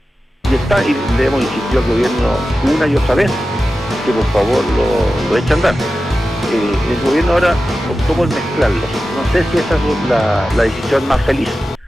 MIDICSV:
0, 0, Header, 1, 4, 480
1, 0, Start_track
1, 0, Key_signature, 1, "minor"
1, 0, Tempo, 314136
1, 697, Time_signature, 4, 2, 24, 8
1, 17957, End_track
2, 0, Start_track
2, 0, Title_t, "Distorted electric guitar"
2, 0, Program_c, 0, 30
2, 681, Note_on_c, 0, 40, 102
2, 695, Note_on_c, 0, 47, 104
2, 701, Note_on_c, 0, 52, 107
2, 911, Note_off_c, 0, 40, 0
2, 922, Note_off_c, 0, 47, 0
2, 930, Note_on_c, 0, 40, 63
2, 931, Note_off_c, 0, 52, 0
2, 940, Note_on_c, 0, 47, 70
2, 1125, Note_off_c, 0, 40, 0
2, 1130, Note_off_c, 0, 47, 0
2, 1152, Note_on_c, 0, 42, 81
2, 1166, Note_on_c, 0, 49, 104
2, 1171, Note_on_c, 0, 54, 113
2, 1637, Note_off_c, 0, 42, 0
2, 1644, Note_off_c, 0, 49, 0
2, 1646, Note_off_c, 0, 54, 0
2, 1651, Note_on_c, 0, 45, 91
2, 1666, Note_on_c, 0, 52, 95
2, 1674, Note_on_c, 0, 57, 113
2, 2125, Note_on_c, 0, 43, 93
2, 2126, Note_off_c, 0, 45, 0
2, 2134, Note_off_c, 0, 52, 0
2, 2134, Note_on_c, 0, 50, 93
2, 2138, Note_off_c, 0, 57, 0
2, 2148, Note_on_c, 0, 55, 104
2, 2603, Note_off_c, 0, 43, 0
2, 2607, Note_off_c, 0, 50, 0
2, 2614, Note_off_c, 0, 55, 0
2, 2616, Note_on_c, 0, 45, 102
2, 2626, Note_on_c, 0, 57, 94
2, 2627, Note_on_c, 0, 52, 103
2, 3083, Note_on_c, 0, 43, 100
2, 3088, Note_off_c, 0, 45, 0
2, 3093, Note_off_c, 0, 57, 0
2, 3094, Note_off_c, 0, 52, 0
2, 3095, Note_on_c, 0, 50, 89
2, 3108, Note_on_c, 0, 55, 94
2, 3335, Note_off_c, 0, 43, 0
2, 3335, Note_on_c, 0, 42, 89
2, 3340, Note_off_c, 0, 50, 0
2, 3340, Note_on_c, 0, 49, 98
2, 3351, Note_off_c, 0, 55, 0
2, 3351, Note_on_c, 0, 54, 99
2, 3807, Note_off_c, 0, 42, 0
2, 3810, Note_off_c, 0, 49, 0
2, 3814, Note_on_c, 0, 40, 106
2, 3816, Note_off_c, 0, 54, 0
2, 3822, Note_on_c, 0, 47, 102
2, 3830, Note_on_c, 0, 52, 104
2, 4032, Note_off_c, 0, 47, 0
2, 4038, Note_on_c, 0, 48, 90
2, 4045, Note_off_c, 0, 52, 0
2, 4047, Note_off_c, 0, 40, 0
2, 4051, Note_on_c, 0, 55, 108
2, 4062, Note_on_c, 0, 60, 110
2, 4279, Note_off_c, 0, 48, 0
2, 4285, Note_off_c, 0, 55, 0
2, 4291, Note_off_c, 0, 60, 0
2, 4292, Note_on_c, 0, 40, 71
2, 4296, Note_on_c, 0, 47, 79
2, 4485, Note_off_c, 0, 40, 0
2, 4487, Note_off_c, 0, 47, 0
2, 4513, Note_on_c, 0, 40, 105
2, 4527, Note_on_c, 0, 47, 99
2, 4528, Note_on_c, 0, 52, 98
2, 4740, Note_off_c, 0, 40, 0
2, 4747, Note_off_c, 0, 47, 0
2, 4758, Note_on_c, 0, 40, 67
2, 4764, Note_off_c, 0, 52, 0
2, 4765, Note_on_c, 0, 47, 69
2, 4958, Note_off_c, 0, 40, 0
2, 4962, Note_off_c, 0, 47, 0
2, 4980, Note_on_c, 0, 42, 95
2, 4993, Note_on_c, 0, 49, 91
2, 4999, Note_on_c, 0, 54, 106
2, 5446, Note_off_c, 0, 49, 0
2, 5452, Note_on_c, 0, 45, 101
2, 5460, Note_off_c, 0, 54, 0
2, 5466, Note_on_c, 0, 52, 113
2, 5469, Note_off_c, 0, 42, 0
2, 5470, Note_on_c, 0, 57, 92
2, 5937, Note_on_c, 0, 43, 93
2, 5938, Note_off_c, 0, 45, 0
2, 5944, Note_off_c, 0, 52, 0
2, 5945, Note_on_c, 0, 50, 97
2, 5950, Note_on_c, 0, 55, 104
2, 5954, Note_off_c, 0, 57, 0
2, 6415, Note_off_c, 0, 50, 0
2, 6415, Note_on_c, 0, 45, 89
2, 6425, Note_off_c, 0, 55, 0
2, 6425, Note_on_c, 0, 52, 114
2, 6428, Note_off_c, 0, 43, 0
2, 6434, Note_on_c, 0, 57, 99
2, 6907, Note_off_c, 0, 45, 0
2, 6911, Note_off_c, 0, 52, 0
2, 6912, Note_on_c, 0, 43, 90
2, 6916, Note_off_c, 0, 57, 0
2, 6930, Note_on_c, 0, 50, 86
2, 6931, Note_on_c, 0, 55, 94
2, 7146, Note_off_c, 0, 43, 0
2, 7152, Note_on_c, 0, 42, 82
2, 7155, Note_off_c, 0, 50, 0
2, 7161, Note_off_c, 0, 55, 0
2, 7161, Note_on_c, 0, 49, 102
2, 7168, Note_on_c, 0, 54, 94
2, 7629, Note_off_c, 0, 42, 0
2, 7635, Note_off_c, 0, 49, 0
2, 7635, Note_on_c, 0, 40, 93
2, 7639, Note_off_c, 0, 54, 0
2, 7641, Note_on_c, 0, 47, 99
2, 7645, Note_on_c, 0, 52, 104
2, 7873, Note_off_c, 0, 47, 0
2, 7877, Note_off_c, 0, 40, 0
2, 7879, Note_on_c, 0, 48, 98
2, 7881, Note_off_c, 0, 52, 0
2, 7894, Note_on_c, 0, 55, 100
2, 7900, Note_on_c, 0, 60, 95
2, 8118, Note_off_c, 0, 48, 0
2, 8118, Note_on_c, 0, 40, 69
2, 8126, Note_off_c, 0, 55, 0
2, 8129, Note_off_c, 0, 60, 0
2, 8130, Note_on_c, 0, 47, 79
2, 8317, Note_off_c, 0, 40, 0
2, 8323, Note_off_c, 0, 47, 0
2, 8353, Note_on_c, 0, 40, 90
2, 8368, Note_on_c, 0, 47, 115
2, 8377, Note_on_c, 0, 52, 107
2, 8581, Note_off_c, 0, 40, 0
2, 8590, Note_off_c, 0, 47, 0
2, 8600, Note_on_c, 0, 40, 70
2, 8607, Note_off_c, 0, 52, 0
2, 8608, Note_on_c, 0, 47, 81
2, 8798, Note_off_c, 0, 40, 0
2, 8802, Note_off_c, 0, 47, 0
2, 8844, Note_on_c, 0, 42, 90
2, 8852, Note_on_c, 0, 49, 87
2, 8858, Note_on_c, 0, 54, 90
2, 9308, Note_off_c, 0, 49, 0
2, 9314, Note_on_c, 0, 45, 101
2, 9319, Note_off_c, 0, 54, 0
2, 9320, Note_off_c, 0, 42, 0
2, 9325, Note_on_c, 0, 52, 97
2, 9340, Note_on_c, 0, 57, 118
2, 9780, Note_on_c, 0, 43, 93
2, 9792, Note_off_c, 0, 45, 0
2, 9796, Note_off_c, 0, 52, 0
2, 9799, Note_on_c, 0, 50, 99
2, 9803, Note_on_c, 0, 55, 110
2, 9809, Note_off_c, 0, 57, 0
2, 10267, Note_off_c, 0, 50, 0
2, 10269, Note_off_c, 0, 43, 0
2, 10273, Note_on_c, 0, 45, 88
2, 10279, Note_off_c, 0, 55, 0
2, 10285, Note_on_c, 0, 52, 96
2, 10292, Note_on_c, 0, 57, 110
2, 10752, Note_off_c, 0, 45, 0
2, 10753, Note_on_c, 0, 43, 92
2, 10758, Note_on_c, 0, 50, 100
2, 10761, Note_off_c, 0, 52, 0
2, 10765, Note_off_c, 0, 57, 0
2, 10775, Note_on_c, 0, 55, 106
2, 10992, Note_off_c, 0, 43, 0
2, 10998, Note_off_c, 0, 50, 0
2, 10998, Note_on_c, 0, 42, 78
2, 11006, Note_off_c, 0, 55, 0
2, 11013, Note_on_c, 0, 49, 93
2, 11023, Note_on_c, 0, 54, 95
2, 11468, Note_off_c, 0, 42, 0
2, 11474, Note_on_c, 0, 40, 81
2, 11485, Note_off_c, 0, 49, 0
2, 11489, Note_off_c, 0, 54, 0
2, 11491, Note_on_c, 0, 47, 93
2, 11496, Note_on_c, 0, 52, 99
2, 11706, Note_off_c, 0, 47, 0
2, 11713, Note_on_c, 0, 48, 98
2, 11716, Note_off_c, 0, 40, 0
2, 11718, Note_off_c, 0, 52, 0
2, 11724, Note_on_c, 0, 55, 96
2, 11734, Note_on_c, 0, 60, 105
2, 11953, Note_on_c, 0, 40, 67
2, 11956, Note_off_c, 0, 48, 0
2, 11961, Note_off_c, 0, 55, 0
2, 11965, Note_on_c, 0, 47, 78
2, 11966, Note_off_c, 0, 60, 0
2, 12155, Note_off_c, 0, 40, 0
2, 12161, Note_off_c, 0, 47, 0
2, 12202, Note_on_c, 0, 40, 89
2, 12212, Note_on_c, 0, 47, 102
2, 12219, Note_on_c, 0, 52, 121
2, 12441, Note_off_c, 0, 40, 0
2, 12445, Note_off_c, 0, 47, 0
2, 12449, Note_off_c, 0, 52, 0
2, 12461, Note_on_c, 0, 40, 68
2, 12461, Note_on_c, 0, 47, 78
2, 12649, Note_off_c, 0, 40, 0
2, 12649, Note_off_c, 0, 47, 0
2, 12690, Note_on_c, 0, 42, 89
2, 12703, Note_on_c, 0, 49, 99
2, 12710, Note_on_c, 0, 54, 103
2, 13148, Note_off_c, 0, 49, 0
2, 13155, Note_on_c, 0, 45, 105
2, 13163, Note_off_c, 0, 54, 0
2, 13165, Note_off_c, 0, 42, 0
2, 13170, Note_on_c, 0, 52, 114
2, 13178, Note_on_c, 0, 57, 127
2, 13631, Note_on_c, 0, 43, 100
2, 13635, Note_off_c, 0, 45, 0
2, 13641, Note_off_c, 0, 52, 0
2, 13641, Note_on_c, 0, 50, 111
2, 13647, Note_on_c, 0, 55, 101
2, 13649, Note_off_c, 0, 57, 0
2, 14107, Note_off_c, 0, 50, 0
2, 14113, Note_on_c, 0, 45, 97
2, 14115, Note_off_c, 0, 55, 0
2, 14116, Note_off_c, 0, 43, 0
2, 14121, Note_on_c, 0, 52, 105
2, 14128, Note_on_c, 0, 57, 107
2, 14584, Note_off_c, 0, 45, 0
2, 14586, Note_on_c, 0, 43, 94
2, 14590, Note_on_c, 0, 50, 99
2, 14595, Note_off_c, 0, 52, 0
2, 14601, Note_on_c, 0, 55, 108
2, 14605, Note_off_c, 0, 57, 0
2, 14783, Note_off_c, 0, 43, 0
2, 14793, Note_off_c, 0, 50, 0
2, 14801, Note_on_c, 0, 43, 82
2, 14812, Note_on_c, 0, 50, 104
2, 14815, Note_off_c, 0, 55, 0
2, 14833, Note_on_c, 0, 55, 96
2, 15302, Note_off_c, 0, 43, 0
2, 15305, Note_off_c, 0, 55, 0
2, 15307, Note_off_c, 0, 50, 0
2, 15314, Note_on_c, 0, 48, 96
2, 15323, Note_on_c, 0, 55, 86
2, 15335, Note_on_c, 0, 60, 106
2, 15527, Note_off_c, 0, 48, 0
2, 15533, Note_on_c, 0, 50, 86
2, 15541, Note_off_c, 0, 55, 0
2, 15547, Note_on_c, 0, 57, 98
2, 15548, Note_off_c, 0, 60, 0
2, 15554, Note_on_c, 0, 62, 106
2, 15778, Note_on_c, 0, 43, 104
2, 15781, Note_off_c, 0, 50, 0
2, 15795, Note_off_c, 0, 57, 0
2, 15799, Note_off_c, 0, 62, 0
2, 15799, Note_on_c, 0, 50, 115
2, 15803, Note_on_c, 0, 55, 120
2, 16003, Note_off_c, 0, 43, 0
2, 16009, Note_on_c, 0, 40, 102
2, 16023, Note_off_c, 0, 55, 0
2, 16024, Note_off_c, 0, 50, 0
2, 16029, Note_on_c, 0, 52, 94
2, 16031, Note_on_c, 0, 47, 94
2, 16491, Note_off_c, 0, 47, 0
2, 16493, Note_off_c, 0, 40, 0
2, 16499, Note_on_c, 0, 40, 73
2, 16506, Note_off_c, 0, 52, 0
2, 16509, Note_on_c, 0, 47, 78
2, 16512, Note_on_c, 0, 52, 100
2, 16735, Note_off_c, 0, 52, 0
2, 16739, Note_off_c, 0, 47, 0
2, 16741, Note_on_c, 0, 52, 95
2, 16757, Note_on_c, 0, 47, 80
2, 16761, Note_off_c, 0, 40, 0
2, 16767, Note_on_c, 0, 40, 70
2, 16990, Note_off_c, 0, 47, 0
2, 16994, Note_off_c, 0, 40, 0
2, 17000, Note_on_c, 0, 40, 92
2, 17006, Note_off_c, 0, 52, 0
2, 17008, Note_on_c, 0, 47, 93
2, 17012, Note_on_c, 0, 52, 105
2, 17479, Note_off_c, 0, 47, 0
2, 17488, Note_off_c, 0, 40, 0
2, 17494, Note_on_c, 0, 40, 76
2, 17498, Note_on_c, 0, 47, 91
2, 17504, Note_off_c, 0, 52, 0
2, 17510, Note_on_c, 0, 52, 94
2, 17713, Note_off_c, 0, 47, 0
2, 17717, Note_off_c, 0, 52, 0
2, 17723, Note_on_c, 0, 52, 90
2, 17727, Note_off_c, 0, 40, 0
2, 17731, Note_on_c, 0, 47, 85
2, 17733, Note_on_c, 0, 40, 77
2, 17957, Note_off_c, 0, 40, 0
2, 17957, Note_off_c, 0, 47, 0
2, 17957, Note_off_c, 0, 52, 0
2, 17957, End_track
3, 0, Start_track
3, 0, Title_t, "Picked electric bass"
3, 0, Program_c, 1, 34
3, 680, Note_on_c, 1, 28, 92
3, 905, Note_off_c, 1, 28, 0
3, 915, Note_on_c, 1, 28, 74
3, 1142, Note_off_c, 1, 28, 0
3, 1151, Note_on_c, 1, 30, 94
3, 1609, Note_off_c, 1, 30, 0
3, 1658, Note_on_c, 1, 33, 90
3, 2103, Note_off_c, 1, 33, 0
3, 2141, Note_on_c, 1, 31, 106
3, 2585, Note_off_c, 1, 31, 0
3, 2617, Note_on_c, 1, 33, 100
3, 3062, Note_off_c, 1, 33, 0
3, 3084, Note_on_c, 1, 31, 91
3, 3312, Note_off_c, 1, 31, 0
3, 3342, Note_on_c, 1, 30, 88
3, 3785, Note_off_c, 1, 30, 0
3, 3816, Note_on_c, 1, 28, 88
3, 4039, Note_off_c, 1, 28, 0
3, 4069, Note_on_c, 1, 36, 92
3, 4285, Note_off_c, 1, 36, 0
3, 4310, Note_on_c, 1, 28, 90
3, 4526, Note_off_c, 1, 28, 0
3, 4537, Note_on_c, 1, 28, 94
3, 4758, Note_off_c, 1, 28, 0
3, 4786, Note_on_c, 1, 28, 90
3, 5003, Note_off_c, 1, 28, 0
3, 5013, Note_on_c, 1, 30, 87
3, 5460, Note_off_c, 1, 30, 0
3, 5488, Note_on_c, 1, 33, 95
3, 5936, Note_off_c, 1, 33, 0
3, 5968, Note_on_c, 1, 31, 107
3, 6417, Note_off_c, 1, 31, 0
3, 6442, Note_on_c, 1, 33, 85
3, 6893, Note_off_c, 1, 33, 0
3, 6935, Note_on_c, 1, 31, 96
3, 7157, Note_off_c, 1, 31, 0
3, 7167, Note_on_c, 1, 30, 97
3, 7616, Note_off_c, 1, 30, 0
3, 7649, Note_on_c, 1, 28, 89
3, 7873, Note_off_c, 1, 28, 0
3, 7883, Note_on_c, 1, 36, 94
3, 8088, Note_off_c, 1, 36, 0
3, 8097, Note_on_c, 1, 28, 82
3, 8336, Note_off_c, 1, 28, 0
3, 8369, Note_on_c, 1, 28, 95
3, 8589, Note_off_c, 1, 28, 0
3, 8598, Note_on_c, 1, 28, 85
3, 8828, Note_off_c, 1, 28, 0
3, 8837, Note_on_c, 1, 30, 85
3, 9290, Note_off_c, 1, 30, 0
3, 9330, Note_on_c, 1, 33, 86
3, 9777, Note_off_c, 1, 33, 0
3, 9803, Note_on_c, 1, 31, 96
3, 10253, Note_off_c, 1, 31, 0
3, 10299, Note_on_c, 1, 33, 87
3, 10742, Note_off_c, 1, 33, 0
3, 10782, Note_on_c, 1, 31, 95
3, 11001, Note_off_c, 1, 31, 0
3, 11017, Note_on_c, 1, 30, 97
3, 11462, Note_off_c, 1, 30, 0
3, 11498, Note_on_c, 1, 28, 92
3, 11719, Note_off_c, 1, 28, 0
3, 11726, Note_on_c, 1, 36, 97
3, 11953, Note_off_c, 1, 36, 0
3, 11970, Note_on_c, 1, 28, 87
3, 12195, Note_off_c, 1, 28, 0
3, 12213, Note_on_c, 1, 28, 99
3, 12436, Note_off_c, 1, 28, 0
3, 12448, Note_on_c, 1, 28, 90
3, 12674, Note_off_c, 1, 28, 0
3, 12690, Note_on_c, 1, 30, 87
3, 13139, Note_off_c, 1, 30, 0
3, 13171, Note_on_c, 1, 33, 92
3, 13619, Note_off_c, 1, 33, 0
3, 13642, Note_on_c, 1, 31, 103
3, 14095, Note_off_c, 1, 31, 0
3, 14137, Note_on_c, 1, 33, 94
3, 14583, Note_off_c, 1, 33, 0
3, 14607, Note_on_c, 1, 31, 92
3, 14834, Note_off_c, 1, 31, 0
3, 14849, Note_on_c, 1, 31, 98
3, 15299, Note_off_c, 1, 31, 0
3, 15333, Note_on_c, 1, 36, 80
3, 15558, Note_off_c, 1, 36, 0
3, 15581, Note_on_c, 1, 38, 101
3, 15791, Note_off_c, 1, 38, 0
3, 15800, Note_on_c, 1, 31, 101
3, 16031, Note_off_c, 1, 31, 0
3, 16043, Note_on_c, 1, 28, 86
3, 16199, Note_off_c, 1, 28, 0
3, 16308, Note_on_c, 1, 28, 90
3, 16455, Note_off_c, 1, 28, 0
3, 16551, Note_on_c, 1, 28, 78
3, 16849, Note_off_c, 1, 28, 0
3, 17021, Note_on_c, 1, 28, 88
3, 17171, Note_off_c, 1, 28, 0
3, 17266, Note_on_c, 1, 28, 76
3, 17415, Note_off_c, 1, 28, 0
3, 17499, Note_on_c, 1, 28, 89
3, 17650, Note_off_c, 1, 28, 0
3, 17741, Note_on_c, 1, 28, 97
3, 17892, Note_off_c, 1, 28, 0
3, 17957, End_track
4, 0, Start_track
4, 0, Title_t, "Drums"
4, 681, Note_on_c, 9, 46, 64
4, 686, Note_on_c, 9, 36, 126
4, 834, Note_off_c, 9, 46, 0
4, 838, Note_off_c, 9, 36, 0
4, 1171, Note_on_c, 9, 46, 62
4, 1181, Note_on_c, 9, 38, 117
4, 1324, Note_off_c, 9, 46, 0
4, 1333, Note_off_c, 9, 38, 0
4, 1658, Note_on_c, 9, 36, 124
4, 1669, Note_on_c, 9, 46, 77
4, 1811, Note_off_c, 9, 36, 0
4, 1822, Note_off_c, 9, 46, 0
4, 2153, Note_on_c, 9, 46, 65
4, 2163, Note_on_c, 9, 38, 113
4, 2306, Note_off_c, 9, 46, 0
4, 2315, Note_off_c, 9, 38, 0
4, 2619, Note_on_c, 9, 46, 66
4, 2621, Note_on_c, 9, 36, 110
4, 2771, Note_off_c, 9, 46, 0
4, 2773, Note_off_c, 9, 36, 0
4, 3105, Note_on_c, 9, 46, 61
4, 3114, Note_on_c, 9, 38, 125
4, 3257, Note_off_c, 9, 46, 0
4, 3267, Note_off_c, 9, 38, 0
4, 3341, Note_on_c, 9, 36, 114
4, 3493, Note_off_c, 9, 36, 0
4, 3582, Note_on_c, 9, 46, 72
4, 3735, Note_off_c, 9, 46, 0
4, 3823, Note_on_c, 9, 36, 95
4, 3976, Note_off_c, 9, 36, 0
4, 4068, Note_on_c, 9, 46, 56
4, 4077, Note_on_c, 9, 38, 105
4, 4221, Note_off_c, 9, 46, 0
4, 4230, Note_off_c, 9, 38, 0
4, 4536, Note_on_c, 9, 36, 127
4, 4546, Note_on_c, 9, 46, 65
4, 4689, Note_off_c, 9, 36, 0
4, 4699, Note_off_c, 9, 46, 0
4, 5001, Note_on_c, 9, 46, 67
4, 5010, Note_on_c, 9, 38, 119
4, 5153, Note_off_c, 9, 46, 0
4, 5163, Note_off_c, 9, 38, 0
4, 5486, Note_on_c, 9, 36, 118
4, 5487, Note_on_c, 9, 46, 66
4, 5639, Note_off_c, 9, 36, 0
4, 5640, Note_off_c, 9, 46, 0
4, 5959, Note_on_c, 9, 46, 60
4, 5968, Note_on_c, 9, 38, 114
4, 6112, Note_off_c, 9, 46, 0
4, 6121, Note_off_c, 9, 38, 0
4, 6441, Note_on_c, 9, 36, 115
4, 6443, Note_on_c, 9, 46, 70
4, 6594, Note_off_c, 9, 36, 0
4, 6596, Note_off_c, 9, 46, 0
4, 6918, Note_on_c, 9, 46, 66
4, 6927, Note_on_c, 9, 38, 122
4, 7071, Note_off_c, 9, 46, 0
4, 7080, Note_off_c, 9, 38, 0
4, 7163, Note_on_c, 9, 36, 109
4, 7316, Note_off_c, 9, 36, 0
4, 7399, Note_on_c, 9, 46, 73
4, 7551, Note_off_c, 9, 46, 0
4, 7647, Note_on_c, 9, 36, 98
4, 7799, Note_off_c, 9, 36, 0
4, 7905, Note_on_c, 9, 38, 66
4, 8058, Note_off_c, 9, 38, 0
4, 8131, Note_on_c, 9, 38, 77
4, 8284, Note_off_c, 9, 38, 0
4, 8361, Note_on_c, 9, 49, 114
4, 8368, Note_on_c, 9, 36, 114
4, 8514, Note_off_c, 9, 49, 0
4, 8521, Note_off_c, 9, 36, 0
4, 8849, Note_on_c, 9, 46, 67
4, 8858, Note_on_c, 9, 38, 119
4, 9002, Note_off_c, 9, 46, 0
4, 9011, Note_off_c, 9, 38, 0
4, 9328, Note_on_c, 9, 36, 114
4, 9330, Note_on_c, 9, 46, 66
4, 9481, Note_off_c, 9, 36, 0
4, 9483, Note_off_c, 9, 46, 0
4, 9815, Note_on_c, 9, 46, 69
4, 9824, Note_on_c, 9, 38, 110
4, 9968, Note_off_c, 9, 46, 0
4, 9977, Note_off_c, 9, 38, 0
4, 10293, Note_on_c, 9, 36, 112
4, 10297, Note_on_c, 9, 46, 70
4, 10446, Note_off_c, 9, 36, 0
4, 10450, Note_off_c, 9, 46, 0
4, 10776, Note_on_c, 9, 46, 72
4, 10785, Note_on_c, 9, 38, 122
4, 10929, Note_off_c, 9, 46, 0
4, 10938, Note_off_c, 9, 38, 0
4, 11016, Note_on_c, 9, 36, 107
4, 11169, Note_off_c, 9, 36, 0
4, 11256, Note_on_c, 9, 46, 75
4, 11409, Note_off_c, 9, 46, 0
4, 11492, Note_on_c, 9, 36, 97
4, 11645, Note_off_c, 9, 36, 0
4, 11738, Note_on_c, 9, 46, 54
4, 11747, Note_on_c, 9, 38, 108
4, 11891, Note_off_c, 9, 46, 0
4, 11900, Note_off_c, 9, 38, 0
4, 12211, Note_on_c, 9, 36, 111
4, 12215, Note_on_c, 9, 46, 59
4, 12364, Note_off_c, 9, 36, 0
4, 12367, Note_off_c, 9, 46, 0
4, 12684, Note_on_c, 9, 46, 63
4, 12694, Note_on_c, 9, 38, 124
4, 12837, Note_off_c, 9, 46, 0
4, 12846, Note_off_c, 9, 38, 0
4, 13170, Note_on_c, 9, 36, 127
4, 13181, Note_on_c, 9, 46, 69
4, 13323, Note_off_c, 9, 36, 0
4, 13334, Note_off_c, 9, 46, 0
4, 13649, Note_on_c, 9, 46, 64
4, 13658, Note_on_c, 9, 38, 97
4, 13801, Note_off_c, 9, 46, 0
4, 13811, Note_off_c, 9, 38, 0
4, 14135, Note_on_c, 9, 36, 116
4, 14143, Note_on_c, 9, 46, 67
4, 14288, Note_off_c, 9, 36, 0
4, 14296, Note_off_c, 9, 46, 0
4, 14615, Note_on_c, 9, 46, 70
4, 14624, Note_on_c, 9, 38, 118
4, 14768, Note_off_c, 9, 46, 0
4, 14777, Note_off_c, 9, 38, 0
4, 14849, Note_on_c, 9, 36, 110
4, 15002, Note_off_c, 9, 36, 0
4, 15103, Note_on_c, 9, 38, 77
4, 15256, Note_off_c, 9, 38, 0
4, 15348, Note_on_c, 9, 48, 64
4, 15500, Note_off_c, 9, 48, 0
4, 15585, Note_on_c, 9, 45, 98
4, 15737, Note_off_c, 9, 45, 0
4, 15825, Note_on_c, 9, 43, 79
4, 15978, Note_off_c, 9, 43, 0
4, 16044, Note_on_c, 9, 49, 121
4, 16052, Note_on_c, 9, 36, 118
4, 16197, Note_off_c, 9, 49, 0
4, 16205, Note_off_c, 9, 36, 0
4, 16309, Note_on_c, 9, 46, 54
4, 16461, Note_off_c, 9, 46, 0
4, 16542, Note_on_c, 9, 46, 77
4, 16551, Note_on_c, 9, 38, 102
4, 16694, Note_off_c, 9, 46, 0
4, 16704, Note_off_c, 9, 38, 0
4, 16803, Note_on_c, 9, 46, 50
4, 16955, Note_off_c, 9, 46, 0
4, 17021, Note_on_c, 9, 46, 80
4, 17024, Note_on_c, 9, 36, 127
4, 17174, Note_off_c, 9, 46, 0
4, 17177, Note_off_c, 9, 36, 0
4, 17276, Note_on_c, 9, 46, 52
4, 17429, Note_off_c, 9, 46, 0
4, 17506, Note_on_c, 9, 46, 83
4, 17515, Note_on_c, 9, 38, 114
4, 17658, Note_off_c, 9, 46, 0
4, 17668, Note_off_c, 9, 38, 0
4, 17746, Note_on_c, 9, 36, 81
4, 17747, Note_on_c, 9, 46, 53
4, 17898, Note_off_c, 9, 36, 0
4, 17900, Note_off_c, 9, 46, 0
4, 17957, End_track
0, 0, End_of_file